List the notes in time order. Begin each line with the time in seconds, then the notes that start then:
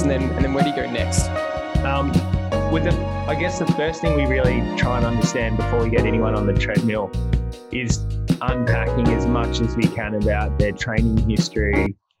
Already playing: D#2 F3 F#3 C#4 D#4 C#5 D#5 F#5
0.02 closed hi-hat
0.20 closed hi-hat, tambourine
0.39 kick, closed hi-hat
0.59 F5, snare, closed hi-hat, tambourine
0.80 muted fingered electric bass stroke
0.98 F2, closed hi-hat, tambourine
1.18 kick, closed hi-hat
1.36 D#5, closed hi-hat, tambourine
1.57 muted fingered electric bass stroke, closed hi-hat
1.75 D#2, kick, closed hi-hat, tambourine
1.96 closed hi-hat
2.13 F#2, snare, closed hi-hat, tambourine
2.32 kick, closed hi-hat
2.51 F#1 G#3 A#3 D#4 C#5 G#5, closed hi-hat, tambourine
2.72 snare, closed hi-hat
2.91 kick, closed hi-hat
3.11 closed hi-hat
3.29 closed hi-hat, tambourine
3.48 closed hi-hat
3.67 snare, closed hi-hat, tambourine
3.87 muted fingered electric bass stroke
4.05 C#2 D5, closed hi-hat, tambourine
4.25 closed hi-hat
4.43 A#1 F3 G#3 D4 F4 D5 A#5, kick, closed hi-hat, tambourine
4.64 muted fingered electric bass stroke
4.82 G#1, kick, closed hi-hat, tambourine
5.02 kick, closed hi-hat
5.21 A#3 D4 F4, snare, closed hi-hat, tambourine
5.40 A#1, closed hi-hat
5.59 G1 A#3 D4 F4, closed hi-hat, tambourine
5.80 snare, closed hi-hat
5.96 G#1 B3 D#4 F#4, kick, closed hi-hat
6.00 G#4
6.06 A#4
6.36 closed hi-hat, tambourine
6.55 kick, closed hi-hat
6.75 snare, closed hi-hat, tambourine
6.95 muted fingered electric bass stroke, closed hi-hat
7.13 A#1, closed hi-hat, tambourine
7.33 kick, closed hi-hat
7.52 closed hi-hat, tambourine
7.71 muted fingered electric bass stroke, closed hi-hat
7.90 G#1, kick, closed hi-hat, tambourine
8.10 closed hi-hat
8.28 snare, closed hi-hat, tambourine
8.48 B4 D#5, muted fingered electric bass stroke, kick
8.67 A#1 A#4 C#5, closed hi-hat, tambourine
8.86 G#4 B4, snare, closed hi-hat
9.05 B1 C#4 D#4 F#4, kick, closed hi-hat, tambourine
9.09 A#4
9.26 closed hi-hat
9.44 closed hi-hat, tambourine
9.63 closed hi-hat
9.82 snare, closed hi-hat, tambourine
10.03 muted fingered electric bass stroke
10.21 C#2, closed hi-hat, tambourine
10.41 closed hi-hat
10.60 kick, closed hi-hat, tambourine
10.79 muted fingered electric bass stroke, closed hi-hat
10.97 B1, kick, closed hi-hat, tambourine
11.17 kick, closed hi-hat
11.36 snare, closed hi-hat, tambourine
11.55 C#2, closed hi-hat
11.73 D2 C#4 D#4 F#4, open hi-hat, tambourine
11.78 A#4